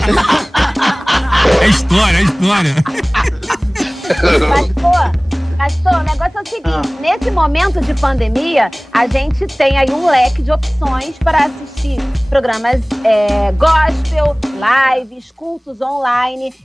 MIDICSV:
0, 0, Header, 1, 3, 480
1, 0, Start_track
1, 0, Time_signature, 4, 2, 24, 8
1, 0, Key_signature, 5, "minor"
1, 0, Tempo, 759494
1, 9354, End_track
2, 0, Start_track
2, 0, Title_t, "Sub bass"
2, 0, Program_c, 0, 38
2, 0, Note_on_c, 0, 32, 95
2, 114, Note_off_c, 0, 32, 0
2, 719, Note_on_c, 0, 35, 88
2, 1418, Note_off_c, 0, 35, 0
2, 1917, Note_on_c, 0, 32, 96
2, 2033, Note_off_c, 0, 32, 0
2, 2638, Note_on_c, 0, 35, 88
2, 3097, Note_off_c, 0, 35, 0
2, 3119, Note_on_c, 0, 39, 88
2, 3818, Note_off_c, 0, 39, 0
2, 3834, Note_on_c, 0, 30, 93
2, 3951, Note_off_c, 0, 30, 0
2, 4557, Note_on_c, 0, 34, 90
2, 5257, Note_off_c, 0, 34, 0
2, 5760, Note_on_c, 0, 30, 95
2, 5874, Note_off_c, 0, 30, 0
2, 6478, Note_on_c, 0, 34, 89
2, 6937, Note_off_c, 0, 34, 0
2, 7436, Note_on_c, 0, 34, 95
2, 7552, Note_off_c, 0, 34, 0
2, 7566, Note_on_c, 0, 30, 85
2, 7664, Note_off_c, 0, 30, 0
2, 7679, Note_on_c, 0, 32, 97
2, 7794, Note_off_c, 0, 32, 0
2, 8396, Note_on_c, 0, 35, 89
2, 9096, Note_off_c, 0, 35, 0
2, 9354, End_track
3, 0, Start_track
3, 0, Title_t, "Drums"
3, 1, Note_on_c, 9, 36, 104
3, 4, Note_on_c, 9, 42, 78
3, 64, Note_off_c, 9, 36, 0
3, 67, Note_off_c, 9, 42, 0
3, 242, Note_on_c, 9, 42, 59
3, 305, Note_off_c, 9, 42, 0
3, 369, Note_on_c, 9, 36, 76
3, 432, Note_off_c, 9, 36, 0
3, 474, Note_on_c, 9, 42, 66
3, 482, Note_on_c, 9, 38, 110
3, 537, Note_off_c, 9, 42, 0
3, 546, Note_off_c, 9, 38, 0
3, 718, Note_on_c, 9, 42, 67
3, 722, Note_on_c, 9, 38, 50
3, 781, Note_off_c, 9, 42, 0
3, 785, Note_off_c, 9, 38, 0
3, 957, Note_on_c, 9, 42, 90
3, 1020, Note_off_c, 9, 42, 0
3, 1098, Note_on_c, 9, 38, 45
3, 1161, Note_off_c, 9, 38, 0
3, 1199, Note_on_c, 9, 42, 58
3, 1262, Note_off_c, 9, 42, 0
3, 1328, Note_on_c, 9, 36, 97
3, 1392, Note_off_c, 9, 36, 0
3, 1438, Note_on_c, 9, 42, 80
3, 1446, Note_on_c, 9, 38, 105
3, 1501, Note_off_c, 9, 42, 0
3, 1509, Note_off_c, 9, 38, 0
3, 1680, Note_on_c, 9, 42, 60
3, 1744, Note_off_c, 9, 42, 0
3, 1819, Note_on_c, 9, 38, 34
3, 1882, Note_off_c, 9, 38, 0
3, 1917, Note_on_c, 9, 36, 106
3, 1918, Note_on_c, 9, 42, 90
3, 1980, Note_off_c, 9, 36, 0
3, 1981, Note_off_c, 9, 42, 0
3, 2050, Note_on_c, 9, 36, 85
3, 2113, Note_off_c, 9, 36, 0
3, 2166, Note_on_c, 9, 42, 63
3, 2229, Note_off_c, 9, 42, 0
3, 2290, Note_on_c, 9, 36, 78
3, 2354, Note_off_c, 9, 36, 0
3, 2400, Note_on_c, 9, 46, 70
3, 2402, Note_on_c, 9, 38, 112
3, 2463, Note_off_c, 9, 46, 0
3, 2466, Note_off_c, 9, 38, 0
3, 2637, Note_on_c, 9, 42, 57
3, 2700, Note_off_c, 9, 42, 0
3, 2879, Note_on_c, 9, 42, 73
3, 2942, Note_off_c, 9, 42, 0
3, 3014, Note_on_c, 9, 38, 49
3, 3077, Note_off_c, 9, 38, 0
3, 3116, Note_on_c, 9, 42, 57
3, 3179, Note_off_c, 9, 42, 0
3, 3249, Note_on_c, 9, 36, 98
3, 3312, Note_off_c, 9, 36, 0
3, 3357, Note_on_c, 9, 42, 78
3, 3366, Note_on_c, 9, 38, 99
3, 3420, Note_off_c, 9, 42, 0
3, 3429, Note_off_c, 9, 38, 0
3, 3595, Note_on_c, 9, 42, 66
3, 3658, Note_off_c, 9, 42, 0
3, 3737, Note_on_c, 9, 38, 48
3, 3800, Note_off_c, 9, 38, 0
3, 3833, Note_on_c, 9, 36, 96
3, 3840, Note_on_c, 9, 42, 91
3, 3896, Note_off_c, 9, 36, 0
3, 3903, Note_off_c, 9, 42, 0
3, 4080, Note_on_c, 9, 42, 60
3, 4143, Note_off_c, 9, 42, 0
3, 4208, Note_on_c, 9, 36, 83
3, 4272, Note_off_c, 9, 36, 0
3, 4319, Note_on_c, 9, 42, 87
3, 4324, Note_on_c, 9, 38, 103
3, 4382, Note_off_c, 9, 42, 0
3, 4387, Note_off_c, 9, 38, 0
3, 4560, Note_on_c, 9, 38, 55
3, 4560, Note_on_c, 9, 42, 58
3, 4623, Note_off_c, 9, 38, 0
3, 4623, Note_off_c, 9, 42, 0
3, 4800, Note_on_c, 9, 42, 82
3, 4863, Note_off_c, 9, 42, 0
3, 4938, Note_on_c, 9, 38, 39
3, 5001, Note_off_c, 9, 38, 0
3, 5035, Note_on_c, 9, 42, 66
3, 5098, Note_off_c, 9, 42, 0
3, 5172, Note_on_c, 9, 36, 102
3, 5236, Note_off_c, 9, 36, 0
3, 5280, Note_on_c, 9, 42, 82
3, 5281, Note_on_c, 9, 38, 102
3, 5344, Note_off_c, 9, 38, 0
3, 5344, Note_off_c, 9, 42, 0
3, 5515, Note_on_c, 9, 42, 71
3, 5578, Note_off_c, 9, 42, 0
3, 5655, Note_on_c, 9, 38, 37
3, 5718, Note_off_c, 9, 38, 0
3, 5757, Note_on_c, 9, 42, 80
3, 5759, Note_on_c, 9, 36, 100
3, 5821, Note_off_c, 9, 42, 0
3, 5822, Note_off_c, 9, 36, 0
3, 5883, Note_on_c, 9, 36, 100
3, 5947, Note_off_c, 9, 36, 0
3, 5998, Note_on_c, 9, 42, 56
3, 6061, Note_off_c, 9, 42, 0
3, 6135, Note_on_c, 9, 36, 87
3, 6198, Note_off_c, 9, 36, 0
3, 6238, Note_on_c, 9, 46, 67
3, 6246, Note_on_c, 9, 38, 103
3, 6301, Note_off_c, 9, 46, 0
3, 6309, Note_off_c, 9, 38, 0
3, 6476, Note_on_c, 9, 42, 66
3, 6539, Note_off_c, 9, 42, 0
3, 6717, Note_on_c, 9, 42, 76
3, 6781, Note_off_c, 9, 42, 0
3, 6858, Note_on_c, 9, 38, 43
3, 6921, Note_off_c, 9, 38, 0
3, 6957, Note_on_c, 9, 42, 64
3, 7020, Note_off_c, 9, 42, 0
3, 7087, Note_on_c, 9, 36, 92
3, 7150, Note_off_c, 9, 36, 0
3, 7200, Note_on_c, 9, 42, 85
3, 7202, Note_on_c, 9, 38, 102
3, 7264, Note_off_c, 9, 42, 0
3, 7265, Note_off_c, 9, 38, 0
3, 7439, Note_on_c, 9, 42, 63
3, 7502, Note_off_c, 9, 42, 0
3, 7570, Note_on_c, 9, 38, 47
3, 7633, Note_off_c, 9, 38, 0
3, 7678, Note_on_c, 9, 36, 94
3, 7679, Note_on_c, 9, 42, 82
3, 7741, Note_off_c, 9, 36, 0
3, 7742, Note_off_c, 9, 42, 0
3, 7920, Note_on_c, 9, 42, 66
3, 7983, Note_off_c, 9, 42, 0
3, 8046, Note_on_c, 9, 36, 80
3, 8109, Note_off_c, 9, 36, 0
3, 8156, Note_on_c, 9, 42, 74
3, 8163, Note_on_c, 9, 38, 110
3, 8220, Note_off_c, 9, 42, 0
3, 8226, Note_off_c, 9, 38, 0
3, 8396, Note_on_c, 9, 42, 59
3, 8402, Note_on_c, 9, 38, 52
3, 8459, Note_off_c, 9, 42, 0
3, 8465, Note_off_c, 9, 38, 0
3, 8637, Note_on_c, 9, 42, 87
3, 8700, Note_off_c, 9, 42, 0
3, 8775, Note_on_c, 9, 38, 42
3, 8838, Note_off_c, 9, 38, 0
3, 8879, Note_on_c, 9, 42, 57
3, 8942, Note_off_c, 9, 42, 0
3, 9009, Note_on_c, 9, 36, 80
3, 9072, Note_off_c, 9, 36, 0
3, 9117, Note_on_c, 9, 42, 80
3, 9123, Note_on_c, 9, 38, 114
3, 9180, Note_off_c, 9, 42, 0
3, 9186, Note_off_c, 9, 38, 0
3, 9354, End_track
0, 0, End_of_file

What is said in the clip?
É história, é história. Pastor, pastor, o negócio é o seguinte: nesse momento de pandemia, a gente tem aí um leque de opções para assistir programas é, gospel, lives, cultos online.